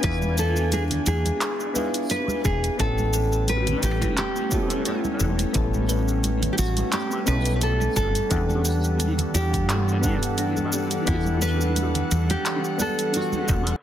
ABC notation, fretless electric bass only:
X:1
M:4/4
L:1/8
Q:"Swing 16ths" 1/4=87
K:Edor
V:1 name="Fretless electric bass" clef=bass
E,,3 E,, z3 E,,, | A,,,3 A,,, z3 E,,, | A,,,3 A,,, z B,,,2 G,,, | E,,3 E,, G,,4 |
E,,3 E,, z3 E,,, |]